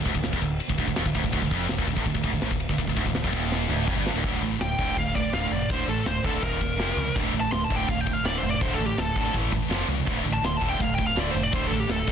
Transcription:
0.05 D1 D2, kick, ride
0.15 D1 D2, kick
0.23 D1 D2, snare, ride
0.33 F1 F2, kick
0.41 D1 D2, kick, ride
0.60 ride
0.69 D1 D2, kick
0.78 D1 D2, kick, ride
0.87 D1 D2, kick
0.96 D#1 D#2, snare, ride
1.05 D1 D2, kick
1.15 D1 D2, kick, ride
1.24 D1 D2, kick, snare
1.32 D1 D2, kick, crash
1.42 D1 D2, kick
1.51 F1 F2, kick, ride
1.69 D1 D2, snare, ride
1.78 D#1 D#2, kick
1.87 D1 D2, kick, ride
1.96 A1 A2, kick
2.05 D1 D2, kick, ride
2.14 D1 D2, kick
2.24 D1 D2, kick, ride
2.33 D1 D2, kick
2.42 A1 A2, snare, ride
2.51 D1 D2, kick
2.60 ride
2.69 D1 D2, kick, snare
2.78 D1 D2, kick, ride
2.87 D1 D2, kick, snare
2.97 D1 D2, kick, ride
3.06 D1 D2, kick
3.15 D1 D2, snare, ride
3.24 F1 F2, kick
3.33 D#1 D#2, kick, ride
3.52 snare
3.69 D1 D2, mid tom
3.87 F1 F2, kick
3.96 G1 G2
4.07 snare
4.13 D1 D2
4.24 D1 D2 A2 D3, kick, crash
4.41 A1 D2 A2
4.60 D1 D2 A2 G5, snare, crash
4.78 D1 D2 A2 D3, kick
4.96 D1 D2 A2 F5, kick, crash
5.15 D2 A2 D5, kick
5.33 D1 D2 A2 D3 F5, snare, crash
5.51 F1 D2 A2 D5
5.70 D1 D2 A2 D3 C5, kick, crash
5.88 A1 D2 A2 A4
6.05 D1 D2 A2 C5, snare, crash
6.24 D1 D2 A2 D3 A4, kick
6.43 D#1 D#2 A#2 D#3 A#4, kick, crash
6.61 D#2 A#2, kick
6.79 F1 F2 C3 F3, snare, crash
6.97 C#2 F2 C3
7.16 D1 D2 A2 D3, kick, crash
7.33 A1 D2 A2
7.40 A5
7.52 D1 D2 A2 C6, snare, crash
7.64 A5
7.70 D1 D2 A2 D3, kick
7.76 G5
7.88 D1 D2 A2 F5, kick, crash
8.01 G5
8.06 D2 A2, kick
8.13 F5
8.24 D1 D2 A2 D3 D5, snare, crash
8.38 C5
8.42 F1 D2 A2
8.50 D5
8.61 D1 D2 A2 D3 C5, kick, crash
8.71 A4, snare
8.79 A1 D2 A2
8.86 G4
8.97 D1 D2 A2 A4, snare, crash
9.16 G#1 D2 A2 D3, kick
9.34 A1 A2 E3 A3, kick, crash
9.52 A2 E3, kick
9.70 F1 F2 C3 F3, snare, crash
9.88 C#2 F2 C3
10.07 D1 D2 A2 D3, kick, crash
10.24 A1 D2 A2
10.33 A5
10.43 D1 D2 A2 C6, snare, crash
10.57 A5
10.61 D1 D2 A2 D3, kick
10.69 G5
10.79 D1 D2 A2 F5, kick, crash
10.95 D2 A2 G5, kick
11.07 F5, snare
11.16 D1 D2 A2 D3 D5, snare, crash
11.31 F1 D2 C5
11.35 A2
11.43 D5
11.52 D1 D2 A2 D3 C5, kick, crash
11.67 A1 A4
11.72 D2 A2
11.80 G4
11.89 D1 D2 A2 A4, snare, crash
12.07 D1 D2 A2 D3, kick

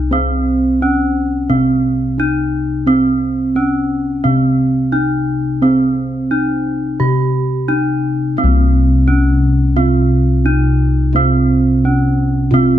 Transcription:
Already playing: C2 D#4
0.11 C4
0.81 C#4
1.50 C3 C4
2.18 C#4 D#4
2.87 C4
3.56 C#4
4.24 C3 C4
4.92 C#4 D#4
5.62 C4
6.31 C#4 D#4
7.00 C3 G4
7.68 C#4 D#4
8.37 C3 C4
8.44 C2
9.08 C#4
9.76 C3 C4
10.45 C#4 D#4
11.13 C3 C4
11.84 C#4
12.51 C3 C4

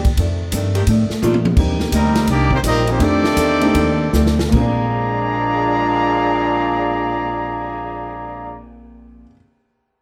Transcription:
Already playing: D#2
0.05 kick, ride
0.17 F2 D#3 A3 D4, kick, ride
0.52 F2 G2 D#3 A3 D4, kick, hi-hat pedal, ride
0.75 D#3 A3 D4 G4, ride
0.87 F2 A2 D#3 A3 D4, kick, ride
1.10 muted upright bass stroke, snare
1.22 F2 A#2 D#3 A3 D4 F4, hi-hat pedal, high tom
1.34 high tom
1.45 high tom
1.56 D#2 C3 G3 A#3 C4 D4 D#4 G4, kick, crash
1.61 D#4
1.80 snare
1.92 D2 C3 G3 A#3 C4 D#4 A#4, kick, hi-hat pedal, ride
2.15 snare, ride
2.27 C2 C3 G3 A#3 D4 D#4 G4 D5, kick, ride
2.51 D#3 G3 A#3 C4 D#4 G4 C5, kick
2.63 A#1 C3 G3 A#3 C4 D#4 G4 A#4 D#5, kick, hi-hat pedal, ride
2.87 D#3 G3 A#3 C4 D#4 G4 C5, ride
2.99 F2 D#3 A3 C4 D4 D#4 G4 D5, kick, ride
3.03 D4 A4
3.24 snare
3.36 E2 F2 D#3 A3 D4, kick, hi-hat pedal, ride
3.61 A3 C4 D4 D#4 G4, ride
3.74 D#2 F2 D#3 A3 D4, kick, ride
4.13 D2 F2 D#3 A3 D4, snare, hi-hat pedal
4.26 snare
4.39 snare
4.49 A#2 A#3, crash
4.53 A#1 A#2 F3 G#3 C4 D4 G#4 D5 F5 A#5, kick
4.57 C4 D4 G#4
4.80 cymbal swell

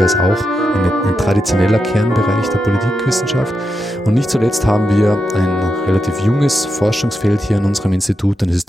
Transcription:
Already playing: F4 F#4
0.00 G#2 F4 F#6
0.27 A#2 D4 F4 F6
0.42 D4 D6
0.57 A#2 D#4 F4 D#6
0.72 B3 B5
0.87 A#2 D4 F4 D6
1.03 A#3 A#5
1.17 A#2 G#3 F4 G#5
1.32 F#3 F#5
1.47 B2 F3 D#4 F5
1.78 B2 F#3 D#4 F#5
2.08 G#2 C#4 F4 C#6
2.41 G#2 B3 F4 B5
2.73 A#2 A#3 F#4 A#5
3.07 A#2 F#3 F#4 F#5
3.24 D#3 D#5
3.42 A#2 F3 D4 G#4 F5
3.78 A#2 G#4
4.14 D#2 F#3 D#4 F#4 F#5

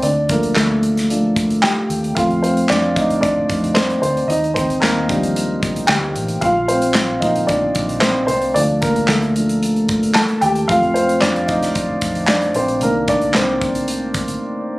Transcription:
0.02 D2 D4 D5, closed hi-hat
0.29 F3 A3 A#3 D4 A#4, kick, closed hi-hat
0.43 closed hi-hat
0.55 D2 A3 A4, snare, clap
0.83 closed hi-hat
0.97 snare, closed hi-hat
1.10 F3 A3 D4, closed hi-hat
1.36 kick, closed hi-hat
1.50 closed hi-hat
1.62 C2 G4 G5, snare, clap
1.89 D#2, closed hi-hat
2.04 closed hi-hat
2.15 F2 F3 A3 C4 F4 F5, kick, closed hi-hat
2.31 closed hi-hat
2.43 C4 C5, closed hi-hat
2.57 closed hi-hat
2.69 F2 D4 D5, snare, clap
2.96 D#4 D#5, kick, closed hi-hat
3.10 closed hi-hat
3.21 D4 D5, kick, closed hi-hat
3.49 F2, kick, closed hi-hat
3.64 closed hi-hat
3.74 C4 C5, snare, clap
3.90 closed hi-hat
4.02 D2 C4 C5, closed hi-hat
4.17 closed hi-hat
4.28 D#2 D#4 D#5, closed hi-hat
4.44 closed hi-hat
4.54 C4 C5, kick, closed hi-hat
4.70 closed hi-hat
4.80 D#2 A#3 A#4, snare, clap
5.08 F3 G3 D4, kick, closed hi-hat
5.23 closed hi-hat
5.36 closed hi-hat
5.63 kick, closed hi-hat
5.76 closed hi-hat
5.87 D2 G4 G5, snare, clap
6.16 A1, closed hi-hat
6.28 closed hi-hat
6.41 A#1 F4 F5, kick, closed hi-hat
6.68 C4 C5, closed hi-hat
6.82 closed hi-hat
6.94 A#1, snare, clap
7.20 F3 A#3 C4 D#4 D#5, kick, closed hi-hat
7.36 closed hi-hat
7.47 D4 D5, kick, closed hi-hat
7.75 A#1, kick, closed hi-hat
7.89 closed hi-hat
8.00 C4 C5, snare, clap
8.27 C2 C4 C5, closed hi-hat
8.42 closed hi-hat
8.54 D2 F3 A3 D4 D5, closed hi-hat
8.81 A#3 A#4, kick, closed hi-hat
8.96 closed hi-hat
9.08 D2 A3 A4, snare, clap
9.22 closed hi-hat
9.35 F3 A3 D4, closed hi-hat
9.49 closed hi-hat
9.63 closed hi-hat
9.76 closed hi-hat
9.89 kick, closed hi-hat
10.03 closed hi-hat
10.14 C2 A4 A5, snare, clap
10.28 closed hi-hat
10.41 D#2 G4 G5, closed hi-hat
10.55 closed hi-hat
10.68 F2 F3 A3 C4 F4 F5, kick, closed hi-hat
10.83 closed hi-hat
10.94 C4 C5, closed hi-hat
11.09 closed hi-hat
11.21 F2 D4 D5, snare, clap
11.36 closed hi-hat
11.47 D#4 D#5, kick, closed hi-hat
11.62 snare, closed hi-hat
11.75 kick, closed hi-hat
12.01 F2, kick, closed hi-hat
12.15 closed hi-hat
12.28 D4 D5, snare, clap
12.42 closed hi-hat
12.54 A#1 C4 C5, closed hi-hat
12.68 closed hi-hat
12.81 C2 D#3 A#3 D4 A#4, closed hi-hat
13.08 D4 D5, kick, closed hi-hat
13.21 closed hi-hat
13.34 C2 C4 C5, snare, clap
13.62 kick, closed hi-hat
13.75 closed hi-hat
13.88 closed hi-hat
14.14 kick, closed hi-hat
14.28 closed hi-hat

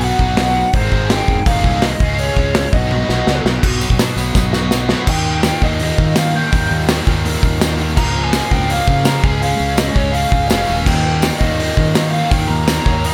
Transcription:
Already playing: B1 B2 F#3 B3 D#4 F#4 D#5 B5 D#6
0.01 F#5, open hi-hat
0.19 B1, kick
0.37 snare, open hi-hat
0.73 G#1 G#2 D#3 G#3 C4 D#4 G#4 C5 F5 C6, kick, open hi-hat
0.92 G#1, kick
1.09 G5, snare, open hi-hat
1.28 E1, kick
1.45 D#1 D#2 A#2 D#3 G#3 A#3 D#4 G#4 D#5 F5 A#5 D#6, kick, open hi-hat
1.64 C2, kick
1.82 D#5, snare, open hi-hat
1.99 C#2 C#3 G#3 C#4 F4 G#4 F5 C6 C#6, kick
2.18 C#5, open hi-hat
2.37 C#2, kick
2.55 snare, open hi-hat
2.72 B1 B2 F#3 B3 D#4 F#4 D#5 B5 D#6, kick
2.76 F#4
2.91 high tom
3.09 B1, snare
3.27 C#2, snare
3.45 B1, snare
3.63 B1 B2 F#3 B3 F#4 D#5 B5 D#6, kick, crash
3.81 B2 F#3, open hi-hat, tambourine
3.90 B2, kick
3.99 B2 F#3, snare, open hi-hat, tambourine
4.16 B1 B2 F#3 B3, open hi-hat, tambourine
4.35 B1 B2 F#3 D#4, kick, snare, tambourine
4.53 B2 F#3 F#4, snare, tambourine
4.71 B2 F#3 B3, snare, tambourine
4.88 B2 F#3 B3 F#4, snare, tambourine
5.07 D#2 A#2 D#3 D#4 F5 G5, kick, crash
5.43 D#2 A#2 D#3, snare, open hi-hat, tambourine
5.62 D#2 A#2 D#3 D#5, kick
5.79 D#2 A#2 D#3, open hi-hat
5.98 D#3, kick
6.16 D#2 A#2 D#3 F5, snare, open hi-hat, tambourine
6.34 D#2 A#2 D#3 G5
6.51 D#2 A#2 D#3, kick, open hi-hat
6.71 D#2
6.88 D#2 A#2 D#3, snare, open hi-hat, tambourine
7.05 D#2 A#2 D#3, kick
7.24 D#2 A#2 D#3, open hi-hat
7.43 D#2, kick
7.59 D#2 A#2 D#3, snare, open hi-hat, tambourine
7.77 D#2 A#2 D#3
7.95 C#2 A#2 C#3 F3 A#3 C5 A#5, kick, crash
8.24 G#5
8.31 A#2 F3 A#3, snare, open hi-hat, tambourine
8.50 C#2 A#2 F3 A#3 G5, kick
8.67 A#2 F3 A#3 F5, open hi-hat
8.88 C#3, kick
9.04 A#2 F3 A#3 A#5, snare, open hi-hat, tambourine
9.22 C#2 C#3 G#3 C#4 G#4 F5 G#5, kick
9.40 C#3 G#3 C#4 F5, open hi-hat
9.60 C#2
9.76 C#3 G#3 C#4 D#5, snare, open hi-hat, tambourine
9.94 C#2 C#3 G#3 C#4 C#5, kick
10.12 C#3 G#3 C#4 F5, open hi-hat
10.32 C#2, kick
10.48 F1 C#3 G#3 C#4 F5, snare, open hi-hat, tambourine
10.67 D#1 C#3 G#3 C#4
10.85 D#2 A#2 D#3 A#3 G4 G5, kick, crash
11.22 D#2 A#2 D#3, snare, open hi-hat, tambourine
11.38 D#2 A#2 D#3 D#5, kick
11.57 D#2 A#2 D#3, open hi-hat
11.77 D#3, kick
11.94 D#2 A#2 D#3, snare, open hi-hat, tambourine
12.11 D#2 A#2 D#3 F5
12.16 D#3
12.29 D#2 A#2 D#3 G5, kick, open hi-hat
12.47 D#2 A#5
12.67 D#2 A#2 D#3, snare, open hi-hat, tambourine
12.85 D#2 A#2 D#3 C#5, kick
13.04 D#2 A#2 D#3 D#5, open hi-hat

